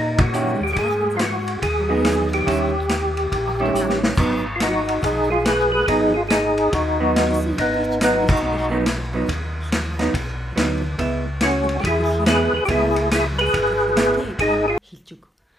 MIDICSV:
0, 0, Header, 1, 5, 480
1, 0, Start_track
1, 0, Tempo, 425834
1, 854, Time_signature, 4, 2, 24, 8
1, 16659, End_track
2, 0, Start_track
2, 0, Title_t, "Tonewheel organ"
2, 0, Program_c, 0, 16
2, 0, Note_on_c, 0, 63, 78
2, 225, Note_on_c, 0, 66, 79
2, 229, Note_off_c, 0, 63, 0
2, 663, Note_off_c, 0, 66, 0
2, 715, Note_on_c, 0, 67, 78
2, 807, Note_off_c, 0, 67, 0
2, 826, Note_on_c, 0, 67, 63
2, 868, Note_off_c, 0, 67, 0
2, 884, Note_on_c, 0, 68, 96
2, 1307, Note_off_c, 0, 68, 0
2, 1317, Note_on_c, 0, 65, 58
2, 1354, Note_off_c, 0, 65, 0
2, 1367, Note_on_c, 0, 66, 78
2, 1799, Note_off_c, 0, 66, 0
2, 1834, Note_on_c, 0, 68, 81
2, 2574, Note_off_c, 0, 68, 0
2, 2638, Note_on_c, 0, 67, 85
2, 4503, Note_off_c, 0, 67, 0
2, 5138, Note_on_c, 0, 65, 54
2, 5188, Note_off_c, 0, 65, 0
2, 5208, Note_on_c, 0, 66, 82
2, 5217, Note_on_c, 0, 63, 66
2, 5648, Note_off_c, 0, 63, 0
2, 5681, Note_on_c, 0, 68, 82
2, 5690, Note_off_c, 0, 66, 0
2, 5702, Note_on_c, 0, 63, 64
2, 5966, Note_off_c, 0, 68, 0
2, 5974, Note_off_c, 0, 63, 0
2, 5980, Note_on_c, 0, 68, 89
2, 5993, Note_on_c, 0, 65, 63
2, 6141, Note_off_c, 0, 65, 0
2, 6147, Note_on_c, 0, 71, 96
2, 6151, Note_off_c, 0, 68, 0
2, 6170, Note_on_c, 0, 68, 71
2, 6434, Note_off_c, 0, 71, 0
2, 6447, Note_on_c, 0, 71, 84
2, 6448, Note_off_c, 0, 68, 0
2, 6475, Note_on_c, 0, 68, 70
2, 6593, Note_off_c, 0, 68, 0
2, 6607, Note_on_c, 0, 68, 97
2, 6608, Note_off_c, 0, 71, 0
2, 6633, Note_on_c, 0, 63, 76
2, 6909, Note_off_c, 0, 68, 0
2, 6919, Note_off_c, 0, 63, 0
2, 6923, Note_on_c, 0, 68, 83
2, 6950, Note_on_c, 0, 65, 71
2, 7001, Note_off_c, 0, 68, 0
2, 7022, Note_off_c, 0, 65, 0
2, 7085, Note_on_c, 0, 68, 86
2, 7111, Note_on_c, 0, 63, 61
2, 7555, Note_off_c, 0, 63, 0
2, 7578, Note_on_c, 0, 66, 90
2, 7590, Note_off_c, 0, 68, 0
2, 7608, Note_on_c, 0, 63, 65
2, 8328, Note_off_c, 0, 66, 0
2, 8343, Note_off_c, 0, 63, 0
2, 8560, Note_on_c, 0, 63, 82
2, 8579, Note_on_c, 0, 59, 59
2, 9009, Note_off_c, 0, 59, 0
2, 9039, Note_off_c, 0, 63, 0
2, 9053, Note_on_c, 0, 63, 79
2, 9068, Note_on_c, 0, 59, 55
2, 9338, Note_off_c, 0, 59, 0
2, 9355, Note_on_c, 0, 66, 73
2, 9359, Note_off_c, 0, 63, 0
2, 9374, Note_on_c, 0, 63, 64
2, 9793, Note_off_c, 0, 66, 0
2, 9803, Note_off_c, 0, 63, 0
2, 12881, Note_on_c, 0, 66, 70
2, 12886, Note_on_c, 0, 61, 57
2, 13268, Note_off_c, 0, 61, 0
2, 13303, Note_on_c, 0, 67, 58
2, 13306, Note_off_c, 0, 66, 0
2, 13348, Note_off_c, 0, 67, 0
2, 13360, Note_on_c, 0, 68, 75
2, 13376, Note_on_c, 0, 64, 59
2, 13796, Note_off_c, 0, 68, 0
2, 13804, Note_off_c, 0, 64, 0
2, 13834, Note_on_c, 0, 71, 80
2, 13857, Note_on_c, 0, 68, 65
2, 14124, Note_off_c, 0, 71, 0
2, 14128, Note_off_c, 0, 68, 0
2, 14137, Note_on_c, 0, 71, 81
2, 14164, Note_on_c, 0, 68, 63
2, 14249, Note_off_c, 0, 71, 0
2, 14252, Note_off_c, 0, 68, 0
2, 14263, Note_on_c, 0, 67, 54
2, 14308, Note_off_c, 0, 67, 0
2, 14314, Note_on_c, 0, 68, 84
2, 14334, Note_on_c, 0, 64, 64
2, 14751, Note_off_c, 0, 68, 0
2, 14762, Note_off_c, 0, 64, 0
2, 14793, Note_on_c, 0, 68, 81
2, 14822, Note_on_c, 0, 64, 65
2, 14929, Note_off_c, 0, 68, 0
2, 14952, Note_off_c, 0, 64, 0
2, 15088, Note_on_c, 0, 71, 83
2, 15117, Note_on_c, 0, 68, 72
2, 15999, Note_off_c, 0, 71, 0
2, 16014, Note_off_c, 0, 68, 0
2, 16236, Note_on_c, 0, 68, 95
2, 16253, Note_on_c, 0, 63, 76
2, 16523, Note_off_c, 0, 63, 0
2, 16533, Note_off_c, 0, 68, 0
2, 16546, Note_on_c, 0, 68, 84
2, 16566, Note_on_c, 0, 65, 71
2, 16659, Note_off_c, 0, 65, 0
2, 16659, Note_off_c, 0, 68, 0
2, 16659, End_track
3, 0, Start_track
3, 0, Title_t, "Hollow-body jazz guitar"
3, 0, Program_c, 1, 26
3, 372, Note_on_c, 1, 51, 48
3, 381, Note_on_c, 1, 61, 48
3, 382, Note_on_c, 1, 64, 47
3, 383, Note_on_c, 1, 67, 47
3, 654, Note_off_c, 1, 51, 0
3, 658, Note_off_c, 1, 61, 0
3, 659, Note_off_c, 1, 64, 0
3, 659, Note_off_c, 1, 67, 0
3, 2131, Note_on_c, 1, 54, 66
3, 2140, Note_on_c, 1, 59, 68
3, 2142, Note_on_c, 1, 63, 73
3, 2746, Note_off_c, 1, 54, 0
3, 2750, Note_off_c, 1, 59, 0
3, 2751, Note_off_c, 1, 63, 0
3, 2777, Note_on_c, 1, 51, 58
3, 2779, Note_on_c, 1, 55, 54
3, 2786, Note_on_c, 1, 61, 52
3, 2788, Note_on_c, 1, 64, 61
3, 3059, Note_off_c, 1, 51, 0
3, 3060, Note_off_c, 1, 55, 0
3, 3063, Note_off_c, 1, 61, 0
3, 3064, Note_off_c, 1, 64, 0
3, 4053, Note_on_c, 1, 51, 65
3, 4060, Note_on_c, 1, 55, 63
3, 4067, Note_on_c, 1, 61, 63
3, 4071, Note_on_c, 1, 64, 69
3, 4669, Note_off_c, 1, 51, 0
3, 4672, Note_off_c, 1, 55, 0
3, 4675, Note_off_c, 1, 61, 0
3, 4677, Note_off_c, 1, 64, 0
3, 4711, Note_on_c, 1, 54, 56
3, 4721, Note_on_c, 1, 59, 58
3, 4726, Note_on_c, 1, 63, 60
3, 4988, Note_off_c, 1, 54, 0
3, 4993, Note_off_c, 1, 59, 0
3, 4995, Note_off_c, 1, 63, 0
3, 6630, Note_on_c, 1, 54, 49
3, 6634, Note_on_c, 1, 59, 52
3, 6641, Note_on_c, 1, 63, 58
3, 6908, Note_off_c, 1, 54, 0
3, 6910, Note_off_c, 1, 59, 0
3, 6914, Note_off_c, 1, 63, 0
3, 7892, Note_on_c, 1, 54, 64
3, 7896, Note_on_c, 1, 59, 68
3, 7904, Note_on_c, 1, 63, 67
3, 8509, Note_off_c, 1, 54, 0
3, 8511, Note_off_c, 1, 59, 0
3, 8515, Note_off_c, 1, 63, 0
3, 9028, Note_on_c, 1, 54, 53
3, 9035, Note_on_c, 1, 59, 56
3, 9041, Note_on_c, 1, 63, 57
3, 9307, Note_off_c, 1, 54, 0
3, 9310, Note_off_c, 1, 59, 0
3, 9313, Note_off_c, 1, 63, 0
3, 9812, Note_on_c, 1, 54, 60
3, 9822, Note_on_c, 1, 59, 68
3, 9828, Note_on_c, 1, 63, 70
3, 9965, Note_off_c, 1, 54, 0
3, 9970, Note_off_c, 1, 59, 0
3, 9973, Note_off_c, 1, 63, 0
3, 10296, Note_on_c, 1, 54, 60
3, 10311, Note_on_c, 1, 59, 59
3, 10320, Note_on_c, 1, 63, 62
3, 10447, Note_off_c, 1, 54, 0
3, 10454, Note_off_c, 1, 59, 0
3, 10459, Note_off_c, 1, 63, 0
3, 11258, Note_on_c, 1, 54, 54
3, 11263, Note_on_c, 1, 59, 60
3, 11270, Note_on_c, 1, 63, 65
3, 11407, Note_off_c, 1, 54, 0
3, 11410, Note_off_c, 1, 59, 0
3, 11413, Note_off_c, 1, 63, 0
3, 11901, Note_on_c, 1, 54, 45
3, 11905, Note_on_c, 1, 59, 52
3, 11917, Note_on_c, 1, 63, 61
3, 12182, Note_off_c, 1, 54, 0
3, 12184, Note_off_c, 1, 59, 0
3, 12190, Note_off_c, 1, 63, 0
3, 12383, Note_on_c, 1, 56, 54
3, 12388, Note_on_c, 1, 59, 50
3, 12398, Note_on_c, 1, 64, 60
3, 12662, Note_off_c, 1, 56, 0
3, 12665, Note_off_c, 1, 59, 0
3, 12670, Note_off_c, 1, 64, 0
3, 13826, Note_on_c, 1, 56, 54
3, 13830, Note_on_c, 1, 59, 60
3, 13836, Note_on_c, 1, 64, 66
3, 14102, Note_off_c, 1, 56, 0
3, 14104, Note_off_c, 1, 59, 0
3, 14107, Note_off_c, 1, 64, 0
3, 14300, Note_on_c, 1, 56, 55
3, 14303, Note_on_c, 1, 59, 56
3, 14311, Note_on_c, 1, 64, 56
3, 14578, Note_off_c, 1, 56, 0
3, 14580, Note_off_c, 1, 59, 0
3, 14584, Note_off_c, 1, 64, 0
3, 15732, Note_on_c, 1, 56, 47
3, 15739, Note_on_c, 1, 59, 59
3, 15746, Note_on_c, 1, 64, 57
3, 16012, Note_off_c, 1, 56, 0
3, 16016, Note_off_c, 1, 59, 0
3, 16019, Note_off_c, 1, 64, 0
3, 16659, End_track
4, 0, Start_track
4, 0, Title_t, "Tonewheel organ"
4, 0, Program_c, 2, 16
4, 0, Note_on_c, 2, 46, 78
4, 638, Note_off_c, 2, 46, 0
4, 683, Note_on_c, 2, 39, 61
4, 841, Note_off_c, 2, 39, 0
4, 856, Note_on_c, 2, 44, 76
4, 1772, Note_off_c, 2, 44, 0
4, 1821, Note_on_c, 2, 39, 78
4, 2736, Note_off_c, 2, 39, 0
4, 2779, Note_on_c, 2, 39, 70
4, 3696, Note_off_c, 2, 39, 0
4, 3737, Note_on_c, 2, 34, 81
4, 4186, Note_off_c, 2, 34, 0
4, 4208, Note_on_c, 2, 33, 67
4, 4661, Note_off_c, 2, 33, 0
4, 4701, Note_on_c, 2, 32, 71
4, 5618, Note_off_c, 2, 32, 0
4, 5664, Note_on_c, 2, 35, 85
4, 6580, Note_off_c, 2, 35, 0
4, 6621, Note_on_c, 2, 32, 74
4, 7538, Note_off_c, 2, 32, 0
4, 7583, Note_on_c, 2, 39, 80
4, 8499, Note_off_c, 2, 39, 0
4, 8542, Note_on_c, 2, 32, 75
4, 9458, Note_off_c, 2, 32, 0
4, 9501, Note_on_c, 2, 35, 88
4, 10417, Note_off_c, 2, 35, 0
4, 10464, Note_on_c, 2, 39, 68
4, 11378, Note_off_c, 2, 39, 0
4, 11426, Note_on_c, 2, 35, 82
4, 11870, Note_off_c, 2, 35, 0
4, 11902, Note_on_c, 2, 38, 70
4, 12347, Note_off_c, 2, 38, 0
4, 12382, Note_on_c, 2, 37, 67
4, 13294, Note_off_c, 2, 37, 0
4, 13342, Note_on_c, 2, 40, 88
4, 14085, Note_off_c, 2, 40, 0
4, 14122, Note_on_c, 2, 40, 34
4, 14207, Note_off_c, 2, 40, 0
4, 14297, Note_on_c, 2, 37, 79
4, 15209, Note_off_c, 2, 37, 0
4, 15259, Note_on_c, 2, 32, 84
4, 16001, Note_off_c, 2, 32, 0
4, 16044, Note_on_c, 2, 32, 37
4, 16128, Note_off_c, 2, 32, 0
4, 16213, Note_on_c, 2, 32, 76
4, 16659, Note_off_c, 2, 32, 0
4, 16659, End_track
5, 0, Start_track
5, 0, Title_t, "Drums"
5, 207, Note_on_c, 9, 51, 70
5, 209, Note_on_c, 9, 36, 80
5, 319, Note_off_c, 9, 51, 0
5, 322, Note_off_c, 9, 36, 0
5, 375, Note_on_c, 9, 44, 50
5, 487, Note_off_c, 9, 44, 0
5, 860, Note_on_c, 9, 51, 50
5, 863, Note_on_c, 9, 36, 33
5, 973, Note_off_c, 9, 51, 0
5, 976, Note_off_c, 9, 36, 0
5, 1343, Note_on_c, 9, 44, 56
5, 1343, Note_on_c, 9, 51, 62
5, 1345, Note_on_c, 9, 38, 65
5, 1455, Note_off_c, 9, 44, 0
5, 1455, Note_off_c, 9, 51, 0
5, 1458, Note_off_c, 9, 38, 0
5, 1662, Note_on_c, 9, 51, 43
5, 1775, Note_off_c, 9, 51, 0
5, 1828, Note_on_c, 9, 36, 35
5, 1830, Note_on_c, 9, 51, 58
5, 1941, Note_off_c, 9, 36, 0
5, 1943, Note_off_c, 9, 51, 0
5, 2306, Note_on_c, 9, 44, 52
5, 2306, Note_on_c, 9, 51, 67
5, 2308, Note_on_c, 9, 38, 62
5, 2418, Note_off_c, 9, 44, 0
5, 2418, Note_off_c, 9, 51, 0
5, 2421, Note_off_c, 9, 38, 0
5, 2627, Note_on_c, 9, 51, 46
5, 2740, Note_off_c, 9, 51, 0
5, 2786, Note_on_c, 9, 36, 33
5, 2792, Note_on_c, 9, 51, 53
5, 2899, Note_off_c, 9, 36, 0
5, 2904, Note_off_c, 9, 51, 0
5, 3260, Note_on_c, 9, 44, 53
5, 3260, Note_on_c, 9, 51, 59
5, 3262, Note_on_c, 9, 38, 62
5, 3373, Note_off_c, 9, 44, 0
5, 3373, Note_off_c, 9, 51, 0
5, 3375, Note_off_c, 9, 38, 0
5, 3573, Note_on_c, 9, 51, 39
5, 3685, Note_off_c, 9, 51, 0
5, 3742, Note_on_c, 9, 36, 35
5, 3745, Note_on_c, 9, 51, 52
5, 3855, Note_off_c, 9, 36, 0
5, 3858, Note_off_c, 9, 51, 0
5, 4224, Note_on_c, 9, 44, 60
5, 4337, Note_off_c, 9, 44, 0
5, 4389, Note_on_c, 9, 38, 49
5, 4501, Note_off_c, 9, 38, 0
5, 4546, Note_on_c, 9, 38, 78
5, 4659, Note_off_c, 9, 38, 0
5, 4706, Note_on_c, 9, 36, 71
5, 4710, Note_on_c, 9, 49, 72
5, 4819, Note_off_c, 9, 36, 0
5, 4823, Note_off_c, 9, 49, 0
5, 5186, Note_on_c, 9, 44, 56
5, 5186, Note_on_c, 9, 51, 73
5, 5189, Note_on_c, 9, 38, 63
5, 5299, Note_off_c, 9, 44, 0
5, 5299, Note_off_c, 9, 51, 0
5, 5301, Note_off_c, 9, 38, 0
5, 5506, Note_on_c, 9, 51, 47
5, 5618, Note_off_c, 9, 51, 0
5, 5669, Note_on_c, 9, 36, 35
5, 5677, Note_on_c, 9, 51, 63
5, 5781, Note_off_c, 9, 36, 0
5, 5790, Note_off_c, 9, 51, 0
5, 6148, Note_on_c, 9, 44, 60
5, 6148, Note_on_c, 9, 51, 67
5, 6150, Note_on_c, 9, 38, 68
5, 6261, Note_off_c, 9, 44, 0
5, 6261, Note_off_c, 9, 51, 0
5, 6263, Note_off_c, 9, 38, 0
5, 6626, Note_on_c, 9, 36, 31
5, 6627, Note_on_c, 9, 51, 62
5, 6739, Note_off_c, 9, 36, 0
5, 6740, Note_off_c, 9, 51, 0
5, 7103, Note_on_c, 9, 44, 65
5, 7103, Note_on_c, 9, 51, 63
5, 7106, Note_on_c, 9, 38, 70
5, 7216, Note_off_c, 9, 44, 0
5, 7216, Note_off_c, 9, 51, 0
5, 7218, Note_off_c, 9, 38, 0
5, 7411, Note_on_c, 9, 51, 43
5, 7524, Note_off_c, 9, 51, 0
5, 7582, Note_on_c, 9, 51, 64
5, 7584, Note_on_c, 9, 36, 37
5, 7695, Note_off_c, 9, 51, 0
5, 7697, Note_off_c, 9, 36, 0
5, 8072, Note_on_c, 9, 44, 58
5, 8072, Note_on_c, 9, 51, 69
5, 8074, Note_on_c, 9, 38, 69
5, 8184, Note_off_c, 9, 44, 0
5, 8184, Note_off_c, 9, 51, 0
5, 8187, Note_off_c, 9, 38, 0
5, 8545, Note_on_c, 9, 51, 64
5, 8547, Note_on_c, 9, 36, 33
5, 8658, Note_off_c, 9, 51, 0
5, 8660, Note_off_c, 9, 36, 0
5, 9027, Note_on_c, 9, 44, 66
5, 9027, Note_on_c, 9, 51, 70
5, 9029, Note_on_c, 9, 38, 64
5, 9140, Note_off_c, 9, 44, 0
5, 9140, Note_off_c, 9, 51, 0
5, 9142, Note_off_c, 9, 38, 0
5, 9342, Note_on_c, 9, 36, 78
5, 9349, Note_on_c, 9, 49, 66
5, 9455, Note_off_c, 9, 36, 0
5, 9462, Note_off_c, 9, 49, 0
5, 9987, Note_on_c, 9, 44, 54
5, 9987, Note_on_c, 9, 51, 72
5, 9989, Note_on_c, 9, 38, 65
5, 10099, Note_off_c, 9, 44, 0
5, 10099, Note_off_c, 9, 51, 0
5, 10102, Note_off_c, 9, 38, 0
5, 10469, Note_on_c, 9, 36, 32
5, 10471, Note_on_c, 9, 51, 61
5, 10582, Note_off_c, 9, 36, 0
5, 10584, Note_off_c, 9, 51, 0
5, 10958, Note_on_c, 9, 44, 62
5, 10958, Note_on_c, 9, 51, 70
5, 10960, Note_on_c, 9, 38, 68
5, 11070, Note_off_c, 9, 44, 0
5, 11070, Note_off_c, 9, 51, 0
5, 11072, Note_off_c, 9, 38, 0
5, 11261, Note_on_c, 9, 51, 44
5, 11263, Note_on_c, 9, 38, 50
5, 11374, Note_off_c, 9, 51, 0
5, 11376, Note_off_c, 9, 38, 0
5, 11431, Note_on_c, 9, 36, 34
5, 11436, Note_on_c, 9, 51, 62
5, 11544, Note_off_c, 9, 36, 0
5, 11549, Note_off_c, 9, 51, 0
5, 11917, Note_on_c, 9, 44, 53
5, 11917, Note_on_c, 9, 51, 69
5, 11920, Note_on_c, 9, 38, 68
5, 12030, Note_off_c, 9, 44, 0
5, 12030, Note_off_c, 9, 51, 0
5, 12032, Note_off_c, 9, 38, 0
5, 12385, Note_on_c, 9, 36, 33
5, 12385, Note_on_c, 9, 51, 54
5, 12498, Note_off_c, 9, 36, 0
5, 12498, Note_off_c, 9, 51, 0
5, 12856, Note_on_c, 9, 44, 51
5, 12856, Note_on_c, 9, 51, 72
5, 12858, Note_on_c, 9, 38, 69
5, 12969, Note_off_c, 9, 44, 0
5, 12969, Note_off_c, 9, 51, 0
5, 12971, Note_off_c, 9, 38, 0
5, 13174, Note_on_c, 9, 51, 42
5, 13287, Note_off_c, 9, 51, 0
5, 13344, Note_on_c, 9, 36, 34
5, 13352, Note_on_c, 9, 51, 62
5, 13457, Note_off_c, 9, 36, 0
5, 13465, Note_off_c, 9, 51, 0
5, 13820, Note_on_c, 9, 44, 65
5, 13820, Note_on_c, 9, 51, 69
5, 13823, Note_on_c, 9, 38, 74
5, 13933, Note_off_c, 9, 44, 0
5, 13933, Note_off_c, 9, 51, 0
5, 13935, Note_off_c, 9, 38, 0
5, 14298, Note_on_c, 9, 36, 35
5, 14298, Note_on_c, 9, 51, 62
5, 14410, Note_off_c, 9, 51, 0
5, 14411, Note_off_c, 9, 36, 0
5, 14610, Note_on_c, 9, 51, 47
5, 14722, Note_off_c, 9, 51, 0
5, 14781, Note_on_c, 9, 44, 56
5, 14781, Note_on_c, 9, 51, 75
5, 14783, Note_on_c, 9, 38, 63
5, 14893, Note_off_c, 9, 44, 0
5, 14893, Note_off_c, 9, 51, 0
5, 14896, Note_off_c, 9, 38, 0
5, 15090, Note_on_c, 9, 51, 44
5, 15203, Note_off_c, 9, 51, 0
5, 15260, Note_on_c, 9, 36, 34
5, 15261, Note_on_c, 9, 51, 67
5, 15373, Note_off_c, 9, 36, 0
5, 15374, Note_off_c, 9, 51, 0
5, 15743, Note_on_c, 9, 44, 54
5, 15743, Note_on_c, 9, 51, 68
5, 15745, Note_on_c, 9, 38, 73
5, 15856, Note_off_c, 9, 44, 0
5, 15856, Note_off_c, 9, 51, 0
5, 15858, Note_off_c, 9, 38, 0
5, 16219, Note_on_c, 9, 36, 36
5, 16221, Note_on_c, 9, 51, 61
5, 16331, Note_off_c, 9, 36, 0
5, 16334, Note_off_c, 9, 51, 0
5, 16659, End_track
0, 0, End_of_file